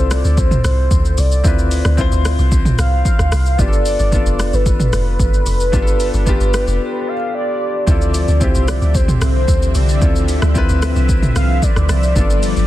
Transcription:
Already playing: log drum bass C2, grand piano C4 E4 F4 A4, soft synth lead C5
0.11 soft synth lead D5, cross-stick, open hi-hat, shaker
0.25 log drum bass D2, shaker
0.38 soft synth lead C5, kick, shaker
0.51 mid tom, shaker
0.64 log drum bass C2, soft synth lead C5, cross-stick, open hi-hat, shaker
0.91 log drum bass D2, kick, shaker
1.05 shaker
1.18 log drum bass C2, soft synth lead D5, open hi-hat, shaker
1.32 shaker
1.44 log drum bass D2, grand piano C4 E4 F4 B4, kick, shaker
1.59 shaker
1.71 open hi-hat, shaker
1.85 log drum bass D2, cross-stick, shaker
1.97 grand piano C4 E4 F4 C5, kick, shaker
2.12 log drum bass D2, shaker
2.25 cross-stick, open hi-hat, shaker
2.39 log drum bass C2, shaker
2.52 kick, shaker
2.65 mid tom, shaker
2.79 log drum bass C2, soft synth lead F5, cross-stick, open hi-hat, shaker
3.05 kick, shaker
3.19 log drum bass D2, cross-stick, shaker
3.32 log drum bass C2, cross-stick, open hi-hat, shaker
3.46 shaker
3.58 log drum bass G1, grand piano B3 D4 F4 G4, soft synth lead D5, kick, shaker
3.68 grand piano A4
3.73 shaker
3.86 soft synth lead D5, open hi-hat, shaker
3.99 log drum bass G1, shaker
4.11 grand piano B3 D4 F4 A4, kick, shaker
4.26 log drum bass F1, shaker
4.39 cross-stick, open hi-hat, shaker
4.53 log drum bass G1, soft synth lead B4, shaker
4.66 soft synth lead B4, kick, shaker
4.80 mid tom, shaker
4.93 log drum bass F1, cross-stick, open hi-hat, shaker
5.20 log drum bass G1, kick, shaker
5.34 shaker
5.46 log drum bass F1, open hi-hat, shaker
5.60 shaker
5.72 log drum bass G1, grand piano B3 D4 F4 G4, kick, shaker
5.82 grand piano A4
5.87 shaker
6.00 open hi-hat, shaker
6.14 log drum bass G1, shaker
6.26 grand piano B3 D4 F4 G4, kick, shaker
6.41 log drum bass G1, shaker
6.54 cross-stick, open hi-hat, shaker
6.67 log drum bass F1, shaker
7.08 soft synth lead F5
7.35 soft synth lead D5
7.86 log drum bass D2, analog synth pad D3 F3 C4 E5, grand piano C4 E4 F4 A4, soft synth lead D5, kick, shaker
8.02 shaker
8.14 open hi-hat, shaker
8.28 log drum bass D2, shaker
8.40 grand piano C4 E4 F4 G4, soft synth lead C5, kick, shaker
8.55 log drum bass C2, shaker
8.68 soft synth lead D5, cross-stick, open hi-hat, shaker
8.82 log drum bass D2, shaker
8.95 soft synth lead C5, kick, shaker
9.08 mid tom, shaker
9.21 log drum bass C2, soft synth lead C5, cross-stick, open hi-hat, shaker
9.48 log drum bass D2, kick, shaker
9.62 shaker
9.75 log drum bass C2, soft synth lead D5, open hi-hat, shaker
9.89 shaker
10.01 log drum bass D2, grand piano C4 E4 F4 A4, kick, shaker
10.16 shaker
10.28 open hi-hat, shaker
10.42 log drum bass D2, cross-stick, shaker
10.54 grand piano C4 E4 F4 B4, kick, shaker
10.69 log drum bass D2, shaker
10.82 cross-stick, open hi-hat, shaker
10.96 log drum bass C2, shaker
11.09 kick, shaker
11.23 mid tom, shaker
11.36 log drum bass C2, soft synth lead F5, cross-stick, open hi-hat, shaker
11.62 soft synth lead D5, kick, shaker
11.76 log drum bass D2, cross-stick, shaker
11.89 log drum bass C2, cross-stick, open hi-hat, shaker
12.03 shaker
12.15 log drum bass G1, analog synth pad G3 B4, grand piano B3 D4 F4 A4, soft synth lead D5, kick, shaker
12.30 shaker
12.43 open hi-hat, shaker
12.56 log drum bass G1, shaker

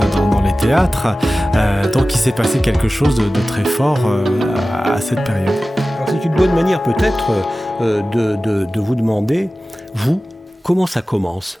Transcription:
Already playing: steel-string acoustic guitar C#3 E3 G#3
0.01 808-style bass G#1, steel-string acoustic guitar C#4, synth pluck E4 B4, kick, snare
0.16 synth pluck C#4 E4 G#4
0.32 808-style bass C#2, steel-string acoustic guitar E3, kick
0.62 steel-string acoustic guitar G#3, synth pluck C#4 E4 G#4
0.77 808-style bass D2, kick, cross-stick
0.93 steel-string acoustic guitar E3, high tom
1.23 808-style bass A1, steel-string acoustic guitar G#3, synth pluck C#4 E4 G#4, mid tom
1.38 floor tom
1.53 synth pluck D2, steel-string acoustic guitar D3, kick
1.83 steel-string acoustic guitar F#3, synth pluck E4 F#4
1.98 synth pluck D4 E4 F#4, kick
2.14 synth pluck A2, steel-string acoustic guitar A3
2.44 steel-string acoustic guitar F#3, synth pluck D4 E4 F#4, snare
2.60 kick
2.74 synth pluck E2, steel-string acoustic guitar E3, kick
3.04 steel-string acoustic guitar A3, synth pluck B3 E4 A4, kick
3.20 cross-stick
3.35 synth pluck B2, steel-string acoustic guitar B3, snare
3.65 steel-string acoustic guitar A3, synth pluck B3 E4 G#4
3.95 synth pluck B2, steel-string acoustic guitar B2
4.25 steel-string acoustic guitar B3, synth pluck D4 F#4
4.41 synth pluck B3 D4 F#4
4.56 synth pluck F#2, steel-string acoustic guitar D4, snare
4.86 synth pluck B3 D4 G#4, steel-string acoustic guitar B3
5.17 synth pluck C#3, steel-string acoustic guitar C#3
5.47 synth pluck A3 F#4 G#4, steel-string acoustic guitar A3, snare
5.62 cross-stick
5.77 synth pluck C#3, steel-string acoustic guitar C#4, snare
6.07 synth pluck A3 F#4 G#4, steel-string acoustic guitar A3
6.32 steel-string acoustic guitar F#2, synth pluck A3
6.37 steel-string acoustic guitar C#3, synth pluck E4 F#4 G#4, kick, snare
6.41 steel-string acoustic guitar E3 A3
6.49 steel-string acoustic guitar E4 G#4
6.93 steel-string acoustic guitar F#2
6.97 steel-string acoustic guitar C#3, synth pluck A3 E4 F#4, kick, crash
7.01 steel-string acoustic guitar E3, synth pluck G#4
7.06 steel-string acoustic guitar A3 E4
7.13 steel-string acoustic guitar G#4

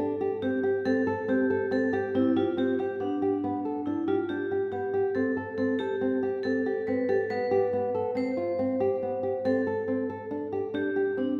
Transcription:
Already playing: vibraphone A4
0.00 nylon-string guitar D4
0.21 nylon-string guitar G4
0.42 nylon-string guitar C4, vibraphone G4
0.63 nylon-string guitar G4
0.85 nylon-string guitar C4, vibraphone A4
1.07 nylon-string guitar A4
1.28 nylon-string guitar C4, vibraphone G4
1.50 nylon-string guitar A4
1.71 nylon-string guitar C4, vibraphone A4
1.93 nylon-string guitar G4, vibraphone G4
2.15 nylon-string guitar C4, vibraphone E4
2.36 vibraphone F4, nylon-string guitar G4
2.57 nylon-string guitar C4, vibraphone G4
2.79 vibraphone G4, nylon-string guitar G4
3.00 nylon-string guitar B3, vibraphone D4
3.22 nylon-string guitar G4
3.44 nylon-string guitar B3
3.65 nylon-string guitar A4
3.86 nylon-string guitar D4, vibraphone E4
4.08 vibraphone F4, nylon-string guitar G4
4.29 nylon-string guitar D4, vibraphone G4
4.51 nylon-string guitar G4
4.72 nylon-string guitar B3, vibraphone G4
4.94 nylon-string guitar G4
5.15 nylon-string guitar C4, vibraphone A4
5.37 nylon-string guitar A4
5.58 nylon-string guitar C4, vibraphone A4
5.79 vibraphone G4, nylon-string guitar A4
6.01 nylon-string guitar C4
6.23 nylon-string guitar G4
6.43 nylon-string guitar C4, vibraphone A4
6.66 nylon-string guitar G4
6.87 nylon-string guitar C4, vibraphone B4
7.09 nylon-string guitar G4, vibraphone A4
7.30 nylon-string guitar B3, vibraphone B4
7.51 nylon-string guitar G4
7.73 nylon-string guitar B3
7.95 nylon-string guitar A4
8.15 nylon-string guitar C4, vibraphone C5
8.37 nylon-string guitar F4
8.59 nylon-string guitar C4
8.80 nylon-string guitar G4
9.02 nylon-string guitar B3
9.23 nylon-string guitar G4
9.45 nylon-string guitar C4, vibraphone A4
9.67 nylon-string guitar A4
9.88 nylon-string guitar C4
10.10 nylon-string guitar A4
10.31 nylon-string guitar D4
10.52 nylon-string guitar G4
10.74 nylon-string guitar D4, vibraphone G4
10.96 nylon-string guitar G4
11.17 nylon-string guitar C4, vibraphone D4

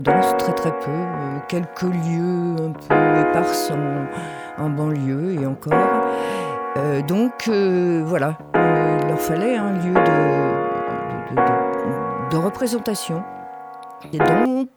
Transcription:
0.07 fingered electric bass G#1, upright piano A#3 B3 C#4 F#4
1.13 fingered electric bass G#1
1.84 fingered electric bass F#1
2.75 fingered electric bass D2
2.90 fingered electric bass C#2, upright piano G#3 B3 D#4 F4
3.96 fingered electric bass C#2
4.66 fingered electric bass B1
5.37 fingered electric bass A1
5.71 fingered electric bass G#1, upright piano A#3 B3 C#4 F#4
6.78 fingered electric bass G#1
7.49 fingered electric bass F#1
8.39 fingered electric bass D2
8.54 fingered electric bass C#2, upright piano G#3 B3 D#4 F4
9.60 fingered electric bass C#2
9.95 fingered electric bass F#1, upright piano G#3 A#3 C#4 F4
10.31 fingered electric bass G#1
10.86 fingered electric bass F#1
11.02 fingered electric bass A1
11.37 fingered electric bass G#1, upright piano A#3 B3 C#4 F#4
12.43 fingered electric bass G#1
13.13 fingered electric bass F#1
14.04 fingered electric bass D2
14.19 fingered electric bass C#2, upright piano G#3 B3 D#4 F4

